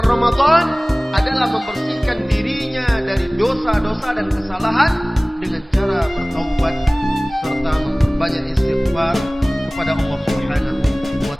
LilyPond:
<<
  \new Staff \with { instrumentName = "Violin" } { \time 5/4 \key c \dorian \tempo 4 = 106 c''8 ees''8 ees''4 g''8. f''16 ees''8 d''16 c''8. r8 | r1 r4 | d''8 f''8 f''4 a''8. g''16 f''8 ees''16 d''8. r8 | c''8 des''8 des''8 ees''8 f''8 des''8 c''8 des''4. | }
  \new Staff \with { instrumentName = "Vibraphone" } { \time 5/4 \key c \dorian g'8 f'8 ees'4 ees'4 ees'8 f'8 ees'4 | g'8 f'8 ees'4 ees'4 ees'8 f'8 ees'4 | g'8 f'8 d'4 d'4 d'8 ees'8 d'4 | g'8 f'8 des'4 des'4 des'8 ees'8 des'4 | }
  \new Staff \with { instrumentName = "Fretless electric bass" } { \clef bass \time 5/4 \key c \dorian c,8 r16 ees,8 r16 c8 r16 c,8 r16 c8. c,8. c8 | c8. c,8 r16 bes,,8 r16 g,8. bes,,8. bes,,8 r16 c,16 r16 | c,8 r16 f,8 r16 c8 r16 c,8 r16 c8. c,8. c8 | c,8. c,8 r16 c,8 r16 aes,,8. c,8. c,8 r16 c,16 r16 | }
  \new DrumStaff \with { instrumentName = "Drums" } \drummode { \time 5/4 <hh bd>8 <hh bd>8 hh8 <hh bd>8 <hh bd>8 hh8 hh8 <hh bd>8 <hh bd>8 hh8 | <hh bd>8 <hh bd>8 hh8 <hh bd>8 hh8 <hh bd>8 hh8 <hh bd>8 <hh bd>8 hh8 | <hh bd>8 <hh bd>8 hh8 <hh bd>8 <hh bd>8 hh8 hh8 <hh bd>8 <hh bd>8 hh8 | <hh bd>8 <hh bd>8 <hh sn>8 <hh bd sn>8 hh8 <hh bd>8 <hh sn>8 <hh bd>8 \tuplet 3/2 { <bd sn>8 sn8 sn8 } | }
>>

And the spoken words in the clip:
Ramadan adalah membersihkan dirinya dari dosa-dosa dan kesalahan dengan cara bertaubat serta memperbanyak istighfar kepada Allah Subhanahu wa